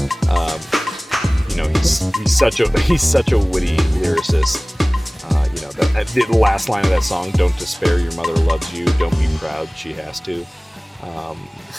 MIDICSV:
0, 0, Header, 1, 3, 480
1, 0, Start_track
1, 0, Key_signature, -6, "minor"
1, 0, Tempo, 508475
1, 1172, Time_signature, 4, 2, 24, 8
1, 10615, End_track
2, 0, Start_track
2, 0, Title_t, "Analog synth bass"
2, 0, Program_c, 0, 38
2, 1172, Note_on_c, 0, 39, 101
2, 1333, Note_off_c, 0, 39, 0
2, 1412, Note_on_c, 0, 27, 93
2, 1540, Note_on_c, 0, 39, 97
2, 1554, Note_off_c, 0, 27, 0
2, 1828, Note_off_c, 0, 39, 0
2, 1892, Note_on_c, 0, 42, 91
2, 1975, Note_off_c, 0, 42, 0
2, 2500, Note_on_c, 0, 27, 102
2, 2789, Note_off_c, 0, 27, 0
2, 2852, Note_on_c, 0, 39, 104
2, 3012, Note_off_c, 0, 39, 0
2, 3092, Note_on_c, 0, 39, 100
2, 3252, Note_off_c, 0, 39, 0
2, 3332, Note_on_c, 0, 27, 92
2, 3460, Note_on_c, 0, 39, 95
2, 3474, Note_off_c, 0, 27, 0
2, 3748, Note_off_c, 0, 39, 0
2, 3812, Note_on_c, 0, 42, 91
2, 3895, Note_off_c, 0, 42, 0
2, 8612, Note_on_c, 0, 39, 97
2, 8835, Note_off_c, 0, 39, 0
2, 10615, End_track
3, 0, Start_track
3, 0, Title_t, "Drums"
3, 100, Note_on_c, 9, 42, 55
3, 100, Note_on_c, 9, 76, 66
3, 106, Note_on_c, 9, 82, 48
3, 195, Note_off_c, 9, 42, 0
3, 195, Note_off_c, 9, 76, 0
3, 200, Note_off_c, 9, 82, 0
3, 212, Note_on_c, 9, 36, 110
3, 212, Note_on_c, 9, 42, 83
3, 212, Note_on_c, 9, 46, 80
3, 218, Note_on_c, 9, 82, 35
3, 306, Note_off_c, 9, 46, 0
3, 307, Note_off_c, 9, 36, 0
3, 307, Note_off_c, 9, 42, 0
3, 312, Note_off_c, 9, 82, 0
3, 340, Note_on_c, 9, 42, 54
3, 340, Note_on_c, 9, 76, 82
3, 434, Note_off_c, 9, 42, 0
3, 434, Note_off_c, 9, 76, 0
3, 450, Note_on_c, 9, 38, 108
3, 452, Note_on_c, 9, 46, 101
3, 453, Note_off_c, 9, 38, 0
3, 453, Note_on_c, 9, 38, 36
3, 456, Note_on_c, 9, 54, 82
3, 458, Note_on_c, 9, 82, 79
3, 547, Note_off_c, 9, 38, 0
3, 547, Note_off_c, 9, 46, 0
3, 551, Note_off_c, 9, 54, 0
3, 552, Note_off_c, 9, 82, 0
3, 580, Note_on_c, 9, 42, 37
3, 586, Note_on_c, 9, 82, 47
3, 674, Note_off_c, 9, 42, 0
3, 680, Note_off_c, 9, 82, 0
3, 687, Note_on_c, 9, 38, 83
3, 692, Note_on_c, 9, 39, 106
3, 692, Note_on_c, 9, 42, 81
3, 693, Note_off_c, 9, 38, 0
3, 693, Note_on_c, 9, 38, 115
3, 697, Note_on_c, 9, 54, 65
3, 698, Note_on_c, 9, 82, 33
3, 751, Note_off_c, 9, 38, 0
3, 751, Note_off_c, 9, 54, 0
3, 751, Note_on_c, 9, 38, 91
3, 751, Note_on_c, 9, 54, 63
3, 787, Note_off_c, 9, 39, 0
3, 787, Note_off_c, 9, 42, 0
3, 792, Note_off_c, 9, 82, 0
3, 819, Note_off_c, 9, 38, 0
3, 819, Note_on_c, 9, 38, 87
3, 820, Note_off_c, 9, 54, 0
3, 820, Note_on_c, 9, 42, 38
3, 820, Note_on_c, 9, 54, 72
3, 820, Note_on_c, 9, 76, 66
3, 873, Note_off_c, 9, 38, 0
3, 873, Note_on_c, 9, 38, 91
3, 876, Note_off_c, 9, 54, 0
3, 876, Note_on_c, 9, 54, 71
3, 915, Note_off_c, 9, 42, 0
3, 915, Note_off_c, 9, 76, 0
3, 932, Note_on_c, 9, 46, 89
3, 937, Note_on_c, 9, 82, 79
3, 968, Note_off_c, 9, 38, 0
3, 971, Note_off_c, 9, 54, 0
3, 1026, Note_off_c, 9, 46, 0
3, 1032, Note_off_c, 9, 82, 0
3, 1055, Note_on_c, 9, 54, 68
3, 1056, Note_on_c, 9, 38, 41
3, 1060, Note_on_c, 9, 39, 78
3, 1060, Note_on_c, 9, 42, 38
3, 1065, Note_on_c, 9, 82, 45
3, 1150, Note_off_c, 9, 38, 0
3, 1150, Note_off_c, 9, 54, 0
3, 1155, Note_off_c, 9, 39, 0
3, 1155, Note_off_c, 9, 42, 0
3, 1160, Note_off_c, 9, 82, 0
3, 1172, Note_on_c, 9, 36, 116
3, 1172, Note_on_c, 9, 42, 79
3, 1172, Note_on_c, 9, 54, 94
3, 1178, Note_on_c, 9, 82, 33
3, 1266, Note_off_c, 9, 36, 0
3, 1267, Note_off_c, 9, 42, 0
3, 1267, Note_off_c, 9, 54, 0
3, 1272, Note_off_c, 9, 82, 0
3, 1300, Note_on_c, 9, 42, 37
3, 1394, Note_off_c, 9, 42, 0
3, 1410, Note_on_c, 9, 38, 52
3, 1412, Note_on_c, 9, 46, 102
3, 1413, Note_on_c, 9, 54, 63
3, 1418, Note_on_c, 9, 82, 76
3, 1505, Note_off_c, 9, 38, 0
3, 1507, Note_off_c, 9, 46, 0
3, 1507, Note_off_c, 9, 54, 0
3, 1512, Note_off_c, 9, 82, 0
3, 1546, Note_on_c, 9, 82, 43
3, 1640, Note_off_c, 9, 82, 0
3, 1652, Note_on_c, 9, 36, 114
3, 1652, Note_on_c, 9, 38, 117
3, 1652, Note_on_c, 9, 42, 82
3, 1652, Note_on_c, 9, 54, 96
3, 1653, Note_off_c, 9, 38, 0
3, 1653, Note_on_c, 9, 38, 123
3, 1658, Note_on_c, 9, 82, 33
3, 1746, Note_off_c, 9, 36, 0
3, 1746, Note_off_c, 9, 54, 0
3, 1747, Note_off_c, 9, 38, 0
3, 1747, Note_off_c, 9, 42, 0
3, 1752, Note_off_c, 9, 82, 0
3, 1889, Note_on_c, 9, 54, 66
3, 1892, Note_on_c, 9, 46, 88
3, 1898, Note_on_c, 9, 82, 75
3, 1983, Note_off_c, 9, 54, 0
3, 1987, Note_off_c, 9, 46, 0
3, 1992, Note_off_c, 9, 82, 0
3, 2020, Note_on_c, 9, 42, 54
3, 2020, Note_on_c, 9, 76, 62
3, 2026, Note_on_c, 9, 82, 43
3, 2115, Note_off_c, 9, 42, 0
3, 2115, Note_off_c, 9, 76, 0
3, 2120, Note_off_c, 9, 82, 0
3, 2130, Note_on_c, 9, 54, 78
3, 2132, Note_on_c, 9, 36, 114
3, 2132, Note_on_c, 9, 42, 82
3, 2138, Note_on_c, 9, 82, 33
3, 2224, Note_off_c, 9, 54, 0
3, 2226, Note_off_c, 9, 36, 0
3, 2227, Note_off_c, 9, 42, 0
3, 2232, Note_off_c, 9, 82, 0
3, 2260, Note_on_c, 9, 42, 55
3, 2260, Note_on_c, 9, 76, 78
3, 2355, Note_off_c, 9, 42, 0
3, 2355, Note_off_c, 9, 76, 0
3, 2373, Note_on_c, 9, 46, 103
3, 2375, Note_on_c, 9, 54, 73
3, 2378, Note_on_c, 9, 82, 76
3, 2467, Note_off_c, 9, 46, 0
3, 2469, Note_off_c, 9, 54, 0
3, 2472, Note_off_c, 9, 82, 0
3, 2500, Note_on_c, 9, 42, 37
3, 2506, Note_on_c, 9, 82, 42
3, 2595, Note_off_c, 9, 42, 0
3, 2600, Note_off_c, 9, 82, 0
3, 2606, Note_on_c, 9, 38, 118
3, 2612, Note_on_c, 9, 36, 117
3, 2612, Note_on_c, 9, 42, 78
3, 2613, Note_off_c, 9, 38, 0
3, 2613, Note_on_c, 9, 38, 121
3, 2616, Note_on_c, 9, 54, 88
3, 2618, Note_on_c, 9, 82, 32
3, 2707, Note_off_c, 9, 36, 0
3, 2707, Note_off_c, 9, 42, 0
3, 2708, Note_off_c, 9, 38, 0
3, 2710, Note_off_c, 9, 54, 0
3, 2712, Note_off_c, 9, 82, 0
3, 2740, Note_on_c, 9, 76, 63
3, 2834, Note_off_c, 9, 76, 0
3, 2850, Note_on_c, 9, 54, 63
3, 2852, Note_on_c, 9, 46, 88
3, 2858, Note_on_c, 9, 82, 77
3, 2944, Note_off_c, 9, 54, 0
3, 2947, Note_off_c, 9, 46, 0
3, 2952, Note_off_c, 9, 82, 0
3, 2979, Note_on_c, 9, 42, 41
3, 2980, Note_off_c, 9, 42, 0
3, 2980, Note_on_c, 9, 42, 37
3, 2986, Note_on_c, 9, 82, 42
3, 3075, Note_off_c, 9, 42, 0
3, 3080, Note_off_c, 9, 82, 0
3, 3092, Note_on_c, 9, 36, 122
3, 3092, Note_on_c, 9, 42, 77
3, 3094, Note_on_c, 9, 54, 86
3, 3097, Note_on_c, 9, 82, 31
3, 3186, Note_off_c, 9, 36, 0
3, 3186, Note_off_c, 9, 42, 0
3, 3189, Note_off_c, 9, 54, 0
3, 3192, Note_off_c, 9, 82, 0
3, 3217, Note_on_c, 9, 42, 42
3, 3220, Note_off_c, 9, 42, 0
3, 3220, Note_on_c, 9, 42, 35
3, 3314, Note_off_c, 9, 42, 0
3, 3332, Note_on_c, 9, 46, 107
3, 3334, Note_on_c, 9, 54, 73
3, 3337, Note_on_c, 9, 82, 72
3, 3426, Note_off_c, 9, 46, 0
3, 3428, Note_off_c, 9, 54, 0
3, 3432, Note_off_c, 9, 82, 0
3, 3460, Note_on_c, 9, 38, 43
3, 3460, Note_on_c, 9, 42, 37
3, 3465, Note_on_c, 9, 82, 43
3, 3554, Note_off_c, 9, 38, 0
3, 3554, Note_off_c, 9, 42, 0
3, 3560, Note_off_c, 9, 82, 0
3, 3566, Note_on_c, 9, 54, 82
3, 3569, Note_on_c, 9, 38, 119
3, 3572, Note_on_c, 9, 36, 116
3, 3572, Note_on_c, 9, 42, 82
3, 3573, Note_off_c, 9, 38, 0
3, 3573, Note_on_c, 9, 38, 122
3, 3577, Note_on_c, 9, 82, 32
3, 3661, Note_off_c, 9, 54, 0
3, 3666, Note_off_c, 9, 36, 0
3, 3666, Note_off_c, 9, 42, 0
3, 3667, Note_off_c, 9, 38, 0
3, 3672, Note_off_c, 9, 82, 0
3, 3700, Note_on_c, 9, 42, 36
3, 3794, Note_off_c, 9, 42, 0
3, 3804, Note_on_c, 9, 38, 45
3, 3812, Note_on_c, 9, 46, 94
3, 3812, Note_on_c, 9, 54, 60
3, 3817, Note_on_c, 9, 82, 73
3, 3899, Note_off_c, 9, 38, 0
3, 3906, Note_off_c, 9, 46, 0
3, 3907, Note_off_c, 9, 54, 0
3, 3912, Note_off_c, 9, 82, 0
3, 3940, Note_on_c, 9, 42, 53
3, 3940, Note_on_c, 9, 76, 63
3, 3945, Note_on_c, 9, 82, 42
3, 4034, Note_off_c, 9, 42, 0
3, 4034, Note_off_c, 9, 76, 0
3, 4040, Note_off_c, 9, 82, 0
3, 4052, Note_on_c, 9, 36, 116
3, 4052, Note_on_c, 9, 42, 80
3, 4052, Note_on_c, 9, 46, 76
3, 4058, Note_on_c, 9, 82, 33
3, 4146, Note_off_c, 9, 36, 0
3, 4147, Note_off_c, 9, 42, 0
3, 4147, Note_off_c, 9, 46, 0
3, 4152, Note_off_c, 9, 82, 0
3, 4180, Note_on_c, 9, 42, 52
3, 4180, Note_on_c, 9, 76, 79
3, 4274, Note_off_c, 9, 42, 0
3, 4274, Note_off_c, 9, 76, 0
3, 4288, Note_on_c, 9, 54, 63
3, 4292, Note_on_c, 9, 46, 105
3, 4293, Note_on_c, 9, 38, 37
3, 4298, Note_on_c, 9, 82, 74
3, 4382, Note_off_c, 9, 54, 0
3, 4387, Note_off_c, 9, 38, 0
3, 4387, Note_off_c, 9, 46, 0
3, 4392, Note_off_c, 9, 82, 0
3, 4420, Note_on_c, 9, 42, 36
3, 4426, Note_on_c, 9, 82, 43
3, 4515, Note_off_c, 9, 42, 0
3, 4520, Note_off_c, 9, 82, 0
3, 4525, Note_on_c, 9, 54, 81
3, 4532, Note_on_c, 9, 36, 118
3, 4532, Note_on_c, 9, 42, 78
3, 4533, Note_on_c, 9, 38, 119
3, 4535, Note_off_c, 9, 38, 0
3, 4535, Note_on_c, 9, 38, 114
3, 4538, Note_on_c, 9, 82, 31
3, 4620, Note_off_c, 9, 54, 0
3, 4626, Note_off_c, 9, 36, 0
3, 4626, Note_off_c, 9, 42, 0
3, 4630, Note_off_c, 9, 38, 0
3, 4632, Note_off_c, 9, 82, 0
3, 4660, Note_on_c, 9, 76, 64
3, 4754, Note_off_c, 9, 76, 0
3, 4772, Note_on_c, 9, 46, 97
3, 4775, Note_on_c, 9, 54, 69
3, 4777, Note_on_c, 9, 82, 77
3, 4866, Note_off_c, 9, 46, 0
3, 4869, Note_off_c, 9, 54, 0
3, 4872, Note_off_c, 9, 82, 0
3, 4900, Note_on_c, 9, 42, 36
3, 4906, Note_on_c, 9, 82, 42
3, 4995, Note_off_c, 9, 42, 0
3, 5000, Note_off_c, 9, 82, 0
3, 5003, Note_on_c, 9, 54, 84
3, 5012, Note_on_c, 9, 36, 122
3, 5012, Note_on_c, 9, 42, 77
3, 5018, Note_on_c, 9, 82, 31
3, 5098, Note_off_c, 9, 54, 0
3, 5106, Note_off_c, 9, 36, 0
3, 5107, Note_off_c, 9, 42, 0
3, 5112, Note_off_c, 9, 82, 0
3, 5140, Note_on_c, 9, 42, 35
3, 5234, Note_off_c, 9, 42, 0
3, 5249, Note_on_c, 9, 38, 51
3, 5252, Note_on_c, 9, 46, 110
3, 5253, Note_on_c, 9, 54, 66
3, 5257, Note_on_c, 9, 82, 72
3, 5344, Note_off_c, 9, 38, 0
3, 5346, Note_off_c, 9, 46, 0
3, 5348, Note_off_c, 9, 54, 0
3, 5352, Note_off_c, 9, 82, 0
3, 5385, Note_on_c, 9, 82, 43
3, 5480, Note_off_c, 9, 82, 0
3, 5489, Note_on_c, 9, 54, 84
3, 5492, Note_on_c, 9, 36, 123
3, 5492, Note_on_c, 9, 38, 116
3, 5492, Note_on_c, 9, 42, 77
3, 5493, Note_off_c, 9, 38, 0
3, 5493, Note_on_c, 9, 38, 119
3, 5498, Note_on_c, 9, 82, 32
3, 5583, Note_off_c, 9, 54, 0
3, 5586, Note_off_c, 9, 36, 0
3, 5587, Note_off_c, 9, 38, 0
3, 5587, Note_off_c, 9, 42, 0
3, 5592, Note_off_c, 9, 82, 0
3, 5727, Note_on_c, 9, 54, 63
3, 5729, Note_on_c, 9, 38, 48
3, 5732, Note_on_c, 9, 46, 92
3, 5738, Note_on_c, 9, 82, 72
3, 5822, Note_off_c, 9, 54, 0
3, 5823, Note_off_c, 9, 38, 0
3, 5826, Note_off_c, 9, 46, 0
3, 5832, Note_off_c, 9, 82, 0
3, 5860, Note_on_c, 9, 42, 51
3, 5860, Note_on_c, 9, 76, 64
3, 5866, Note_on_c, 9, 82, 42
3, 5955, Note_off_c, 9, 42, 0
3, 5955, Note_off_c, 9, 76, 0
3, 5960, Note_off_c, 9, 82, 0
3, 5972, Note_on_c, 9, 36, 117
3, 5973, Note_on_c, 9, 42, 76
3, 5974, Note_on_c, 9, 54, 83
3, 5978, Note_on_c, 9, 82, 31
3, 6067, Note_off_c, 9, 36, 0
3, 6067, Note_off_c, 9, 42, 0
3, 6069, Note_off_c, 9, 54, 0
3, 6072, Note_off_c, 9, 82, 0
3, 6101, Note_on_c, 9, 42, 51
3, 6101, Note_on_c, 9, 76, 81
3, 6195, Note_off_c, 9, 42, 0
3, 6195, Note_off_c, 9, 76, 0
3, 6212, Note_on_c, 9, 46, 112
3, 6213, Note_on_c, 9, 54, 72
3, 6218, Note_on_c, 9, 82, 74
3, 6307, Note_off_c, 9, 46, 0
3, 6307, Note_off_c, 9, 54, 0
3, 6312, Note_off_c, 9, 82, 0
3, 6341, Note_on_c, 9, 42, 34
3, 6346, Note_on_c, 9, 82, 41
3, 6435, Note_off_c, 9, 42, 0
3, 6440, Note_off_c, 9, 82, 0
3, 6448, Note_on_c, 9, 54, 85
3, 6452, Note_on_c, 9, 36, 125
3, 6453, Note_on_c, 9, 38, 117
3, 6453, Note_on_c, 9, 42, 75
3, 6458, Note_on_c, 9, 82, 31
3, 6542, Note_off_c, 9, 54, 0
3, 6546, Note_off_c, 9, 36, 0
3, 6547, Note_off_c, 9, 42, 0
3, 6548, Note_off_c, 9, 38, 0
3, 6552, Note_off_c, 9, 82, 0
3, 6581, Note_on_c, 9, 76, 65
3, 6675, Note_off_c, 9, 76, 0
3, 6693, Note_on_c, 9, 46, 95
3, 6698, Note_on_c, 9, 82, 73
3, 6699, Note_on_c, 9, 54, 73
3, 6787, Note_off_c, 9, 46, 0
3, 6793, Note_off_c, 9, 54, 0
3, 6793, Note_off_c, 9, 82, 0
3, 6820, Note_on_c, 9, 42, 35
3, 6823, Note_off_c, 9, 42, 0
3, 6823, Note_on_c, 9, 42, 46
3, 6826, Note_on_c, 9, 82, 42
3, 6917, Note_off_c, 9, 42, 0
3, 6920, Note_off_c, 9, 82, 0
3, 6932, Note_on_c, 9, 36, 120
3, 6933, Note_on_c, 9, 42, 73
3, 6936, Note_on_c, 9, 54, 83
3, 6938, Note_on_c, 9, 82, 31
3, 7026, Note_off_c, 9, 36, 0
3, 7027, Note_off_c, 9, 42, 0
3, 7030, Note_off_c, 9, 54, 0
3, 7033, Note_off_c, 9, 82, 0
3, 7061, Note_on_c, 9, 42, 35
3, 7065, Note_off_c, 9, 42, 0
3, 7065, Note_on_c, 9, 42, 44
3, 7159, Note_off_c, 9, 42, 0
3, 7168, Note_on_c, 9, 54, 70
3, 7172, Note_on_c, 9, 46, 108
3, 7178, Note_on_c, 9, 82, 75
3, 7263, Note_off_c, 9, 54, 0
3, 7267, Note_off_c, 9, 46, 0
3, 7272, Note_off_c, 9, 82, 0
3, 7295, Note_on_c, 9, 38, 45
3, 7300, Note_on_c, 9, 42, 34
3, 7306, Note_on_c, 9, 82, 42
3, 7390, Note_off_c, 9, 38, 0
3, 7395, Note_off_c, 9, 42, 0
3, 7400, Note_off_c, 9, 82, 0
3, 7411, Note_on_c, 9, 38, 119
3, 7412, Note_on_c, 9, 36, 119
3, 7412, Note_on_c, 9, 42, 75
3, 7412, Note_on_c, 9, 54, 92
3, 7413, Note_off_c, 9, 38, 0
3, 7413, Note_on_c, 9, 38, 116
3, 7418, Note_on_c, 9, 82, 33
3, 7506, Note_off_c, 9, 36, 0
3, 7506, Note_off_c, 9, 54, 0
3, 7507, Note_off_c, 9, 42, 0
3, 7508, Note_off_c, 9, 38, 0
3, 7512, Note_off_c, 9, 82, 0
3, 7540, Note_on_c, 9, 42, 35
3, 7635, Note_off_c, 9, 42, 0
3, 7652, Note_on_c, 9, 46, 93
3, 7653, Note_on_c, 9, 54, 65
3, 7658, Note_on_c, 9, 82, 73
3, 7747, Note_off_c, 9, 46, 0
3, 7747, Note_off_c, 9, 54, 0
3, 7752, Note_off_c, 9, 82, 0
3, 7780, Note_on_c, 9, 42, 50
3, 7780, Note_on_c, 9, 76, 68
3, 7786, Note_on_c, 9, 82, 43
3, 7874, Note_off_c, 9, 42, 0
3, 7874, Note_off_c, 9, 76, 0
3, 7880, Note_off_c, 9, 82, 0
3, 7889, Note_on_c, 9, 38, 105
3, 7890, Note_on_c, 9, 54, 74
3, 7892, Note_on_c, 9, 36, 118
3, 7892, Note_on_c, 9, 42, 77
3, 7898, Note_on_c, 9, 82, 31
3, 7984, Note_off_c, 9, 38, 0
3, 7985, Note_off_c, 9, 54, 0
3, 7986, Note_off_c, 9, 36, 0
3, 7987, Note_off_c, 9, 42, 0
3, 7992, Note_off_c, 9, 82, 0
3, 8020, Note_on_c, 9, 42, 50
3, 8020, Note_on_c, 9, 76, 83
3, 8115, Note_off_c, 9, 42, 0
3, 8115, Note_off_c, 9, 76, 0
3, 8132, Note_on_c, 9, 46, 108
3, 8133, Note_on_c, 9, 38, 36
3, 8133, Note_on_c, 9, 54, 78
3, 8134, Note_off_c, 9, 38, 0
3, 8134, Note_on_c, 9, 38, 112
3, 8138, Note_on_c, 9, 82, 76
3, 8226, Note_off_c, 9, 46, 0
3, 8227, Note_off_c, 9, 54, 0
3, 8228, Note_off_c, 9, 38, 0
3, 8232, Note_off_c, 9, 82, 0
3, 8260, Note_on_c, 9, 42, 35
3, 8266, Note_on_c, 9, 82, 43
3, 8355, Note_off_c, 9, 42, 0
3, 8360, Note_off_c, 9, 82, 0
3, 8371, Note_on_c, 9, 54, 84
3, 8372, Note_on_c, 9, 36, 123
3, 8373, Note_on_c, 9, 38, 110
3, 8373, Note_on_c, 9, 42, 71
3, 8378, Note_on_c, 9, 82, 32
3, 8379, Note_off_c, 9, 38, 0
3, 8379, Note_on_c, 9, 38, 126
3, 8466, Note_off_c, 9, 36, 0
3, 8466, Note_off_c, 9, 54, 0
3, 8467, Note_off_c, 9, 42, 0
3, 8472, Note_off_c, 9, 82, 0
3, 8473, Note_off_c, 9, 38, 0
3, 8500, Note_on_c, 9, 76, 69
3, 8595, Note_off_c, 9, 76, 0
3, 8612, Note_on_c, 9, 36, 113
3, 8612, Note_on_c, 9, 49, 84
3, 8706, Note_off_c, 9, 36, 0
3, 8707, Note_off_c, 9, 49, 0
3, 10615, End_track
0, 0, End_of_file